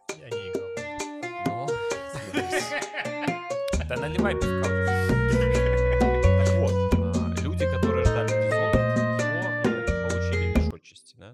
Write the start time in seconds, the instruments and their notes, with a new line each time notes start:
0.09 high bongo, claves, maracas
0.31 cuban tres A#4, high bongo, maracas
0.54 high bongo, maracas
0.77 cuban tres D4, high bongo, maracas
1.00 high bongo, claves, maracas
1.23 cuban tres F4, high bongo, maracas
1.45 high bongo, low bongo, maracas
1.68 cuban tres A#4, maracas
1.90 cuban tres C#4, high bongo, claves, maracas
2.14 high bongo, maracas
2.37 cuban tres F#4, high bongo, maracas
2.59 cuban tres G#4, high bongo, claves, maracas
2.82 high bongo, maracas
3.05 cuban tres D4, high bongo, maracas
3.28 cuban tres F4, high bongo, low bongo, claves, maracas
3.50 cuban tres C#5, maracas
3.73 upright bass D#2, high bongo, high conga, claves, maracas
3.96 cuban tres A#4, high bongo, high conga, maracas
4.18 clarinet F#4, high bongo, high conga, maracas
4.41 upright bass F#2, cuban tres C#4, high bongo, high conga, maracas
4.64 clarinet A#4, high bongo, high conga, claves, maracas
4.87 cuban tres F#4, high bongo, high conga, maracas
5.09 upright bass B1, cuban tres A#4, clarinet A#4, high bongo, low bongo, high conga, maracas
5.32 clarinet B4, high conga, maracas
5.55 cuban tres C#4, high bongo, high conga, claves, maracas
5.77 high bongo, high conga, maracas
6.00 cuban tres F#4, high bongo, high conga, maracas
6.23 upright bass F#2, cuban tres C#5, high bongo, high conga, claves, maracas
6.46 high bongo, high conga, maracas
6.68 cuban tres B4, high bongo, high conga, maracas
6.91 upright bass F2, high bongo, low bongo, high conga, claves, maracas
7.14 cuban tres D#5, high conga, maracas
7.37 high bongo, high conga, claves, maracas
7.60 cuban tres C5, high bongo, high conga, maracas
7.83 clarinet A4, high bongo, high conga, maracas
8.05 upright bass A2, cuban tres D#4, high bongo, high conga, maracas
8.28 clarinet C5, high bongo, high conga, claves, maracas
8.51 cuban tres A4, clarinet D#5, high bongo, high conga, maracas
8.73 upright bass A#2, cuban tres C5, high bongo, low bongo, high conga, maracas
8.96 clarinet D#5, high conga, maracas
9.19 cuban tres D4, clarinet D5, high bongo, high conga, claves, maracas
9.42 clarinet D5, high bongo, high conga, maracas
9.64 cuban tres F4, clarinet A#4, high bongo, high conga, maracas
9.87 upright bass F2, cuban tres D5, high bongo, high conga, claves, maracas
10.10 high bongo, high conga, maracas
10.32 cuban tres G#4, high bongo, high conga, maracas
10.55 upright bass D#2, high bongo, low bongo, high conga, claves, maracas